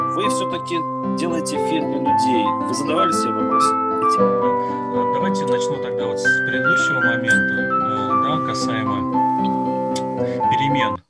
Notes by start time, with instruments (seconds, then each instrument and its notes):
Already playing: nylon-string guitar C3 C4 E4 A4, celesta D6
0.24 nylon-string guitar C4, celesta C6
0.51 muted nylon-string guitar stroke
0.74 celesta C6
1.03 nylon-string guitar G3
1.30 nylon-string guitar C4
1.55 nylon-string guitar A4
1.82 nylon-string guitar E4
2.06 nylon-string guitar A2, celesta A5
2.33 nylon-string guitar C4
2.46 celesta C6
2.60 nylon-string guitar D4
2.73 nylon-string guitar E4
2.87 nylon-string guitar C4
2.97 celesta E6
3.12 nylon-string guitar A3
3.39 nylon-string guitar C4
3.51 celesta D6
3.60 celesta E6
3.64 nylon-string guitar A4
3.91 nylon-string guitar E4
4.02 celesta D6
4.17 nylon-string guitar B2 G3 B3 D4 B4
4.42 nylon-string guitar B3, celesta B5
4.69 nylon-string guitar D4
4.94 nylon-string guitar B3, celesta B5
5.20 nylon-string guitar G3
5.48 nylon-string guitar B3
5.74 nylon-string guitar B4
6.00 nylon-string guitar D4
6.24 nylon-string guitar C3, celesta G6
6.53 nylon-string guitar C4
6.64 celesta F6
6.79 nylon-string guitar E4
7.01 nylon-string guitar C4, celesta G6
7.28 nylon-string guitar G3, celesta G6
7.57 nylon-string guitar C4
7.70 celesta E6
7.80 nylon-string guitar G4
7.96 nylon-string guitar A4
8.09 nylon-string guitar E4, celesta D6
8.32 nylon-string guitar C3
8.61 nylon-string guitar C4
8.86 nylon-string guitar E4, celesta C6
9.12 nylon-string guitar C4, celesta A5
9.38 nylon-string guitar G3
9.65 nylon-string guitar C4
9.91 nylon-string guitar C3
10.17 nylon-string guitar B2
10.40 nylon-string guitar A2, celesta A5
10.70 nylon-string guitar C4
10.80 celesta C6